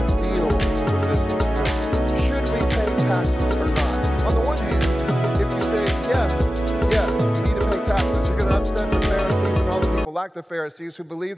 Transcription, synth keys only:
0.00 0.08 A3 medium
0.00 0.11 C#4 medium
0.00 0.11 E4 medium
0.00 0.10 G#4 medium
0.00 0.11 B4 loud
0.00 0.11 C#5 loud
0.08 0.41 A3 medium
0.08 0.41 D#4 medium
0.08 0.42 F#4 medium
0.08 0.42 G#4 medium
0.08 0.42 C#5 medium
0.50 0.81 A3 medium
0.50 0.81 D#4 medium
0.50 0.81 F#4 medium
0.50 0.82 G#4 medium
0.50 0.82 C#5 loud
0.87 1.20 A3 medium
0.87 1.20 D#4 medium
0.87 1.21 F#4 medium
0.87 1.21 G#4 medium
0.87 1.21 D#5 loud
1.29 1.60 A3 medium
1.29 1.60 D#4 medium
1.29 1.60 F#4 medium
1.29 1.61 G#4 medium
1.29 1.61 C#5 loud
1.41 1.56 D#5 medium
1.41 1.55 G#5 medium
1.56 1.67 F#5 medium
1.56 1.66 B5 medium
1.67 1.82 D#5 medium
1.67 1.82 A5 medium
1.83 2.08 D#5 medium
1.83 2.07 G#5 medium
1.92 2.45 B3 medium
1.92 2.00 D4 medium
1.92 2.46 F#4 medium
1.92 2.46 A4 medium
1.92 2.47 C#5 loud
1.99 2.49 D#4 medium
2.60 2.91 B3 medium
2.60 2.92 D#4 medium
2.60 2.92 F#4 medium
2.60 2.92 A4 medium
2.60 2.92 C#5 loud
2.98 3.30 B3 medium
2.98 3.31 D#4 medium
2.98 3.31 F#4 medium
2.98 3.31 A4 medium
2.98 3.32 C#5 loud
3.39 3.70 B3 medium
3.39 3.71 D#4 medium
3.39 3.71 F#4 medium
3.39 3.52 A4 medium
3.39 3.50 C#5 medium
3.51 3.66 G#4 medium
3.51 3.66 C#5 medium
3.67 3.77 A4 medium
3.67 3.77 D#5 medium
3.78 3.92 D#5 medium
3.78 3.92 G#5 medium
3.93 4.04 C#5 medium
3.93 4.03 F#5 medium
4.04 4.19 A4 medium
4.04 4.18 D#5 medium
4.19 4.30 G#4 medium
4.19 4.31 C#5 medium
4.29 4.62 B3 medium
4.29 4.62 E4 medium
4.29 4.63 F#4 medium
4.29 4.63 G#4 medium
4.29 4.63 C#5 medium
4.71 5.02 B3 medium
4.71 5.02 E4 medium
4.71 5.03 F#4 medium
4.71 5.03 G#4 medium
4.71 5.03 E5 loud
5.08 5.41 B3 medium
5.08 5.41 E4 medium
5.08 5.42 F#4 medium
5.08 5.42 G#4 medium
5.08 5.42 D#5 loud
5.50 5.81 B3 medium
5.50 5.81 E4 medium
5.50 5.81 F#4 medium
5.50 5.82 G#4 medium
5.50 5.82 C#5 medium
5.89 6.03 B4 medium
5.89 6.03 E5 medium
6.04 6.14 D#5 medium
6.04 6.14 G#5 medium
6.14 6.29 C#5 medium
6.14 6.29 F#5 medium
6.30 6.55 B4 medium
6.30 6.55 E5 medium
6.39 6.72 B3 medium
6.39 6.73 E4 medium
6.39 6.73 G#4 medium
6.39 6.73 A4 medium
6.39 6.74 C#5 medium
6.81 7.12 B3 medium
6.81 7.13 E4 medium
6.81 7.13 G#4 medium
6.81 7.13 A4 medium
6.81 7.14 B4 loud
7.19 7.51 B3 medium
7.19 7.52 E4 medium
7.19 7.52 G#4 medium
7.19 7.52 A4 medium
7.19 7.53 D#5 loud
7.60 7.91 B3 medium
7.60 7.92 E4 medium
7.60 7.92 G#4 medium
7.60 7.92 A4 medium
7.60 7.93 D#5 loud
7.98 8.42 B3 medium
7.98 8.42 E4 medium
7.98 8.42 G#4 medium
7.98 8.43 A4 medium
7.98 8.43 C#5 loud
8.50 8.83 A3 medium
8.50 8.83 D#4 medium
8.50 8.84 F#4 medium
8.50 8.84 G#4 medium
8.50 8.84 C#5 medium
8.92 9.23 A3 medium
8.92 9.23 D#4 medium
8.92 9.24 F#4 medium
8.92 9.24 G#4 medium
8.92 9.24 D#5 loud
9.29 9.62 A3 medium
9.29 9.62 D#4 medium
9.29 9.63 F#4 medium
9.29 9.63 G#4 medium
9.29 9.63 B4 loud
9.71 10.02 A3 medium
9.71 10.02 D#4 medium
9.71 10.03 F#4 medium
9.71 10.03 G#4 medium
9.71 10.03 C#5 medium

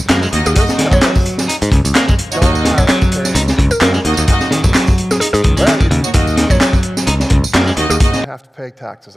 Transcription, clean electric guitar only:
0.09 0.21 A#3 loud
0.22 0.28 G#3 medium
0.78 0.90 D#3 medium
0.91 1.00 F#3 medium
1.01 1.47 F#3 medium
1.48 1.55 D#4 medium
1.71 1.78 C#3 medium
1.95 2.07 A#3 loud
2.08 2.13 G#3 medium
2.65 2.76 D#3 medium
2.77 2.87 F#3 medium
2.88 3.34 F#3 medium
3.35 3.41 D#4 medium
3.58 3.65 C#3 medium
3.81 3.93 A#3 loud
3.94 4.00 G#3 medium
4.51 4.62 D#3 medium
4.64 4.73 F#3 medium
4.74 5.20 F#3 medium
5.20 5.27 D#4 medium
5.44 5.55 D#3 medium
5.57 5.66 G#3 medium
5.67 5.74 D#3 medium
5.80 5.86 D#3 medium
5.91 6.02 C#3 medium
6.37 6.48 D#3 medium
6.50 6.59 F#3 medium
6.60 7.06 F#3 medium
7.07 7.13 D#4 medium
7.30 7.37 C#3 medium
7.53 7.66 A#3 loud
7.66 7.72 G#3 medium

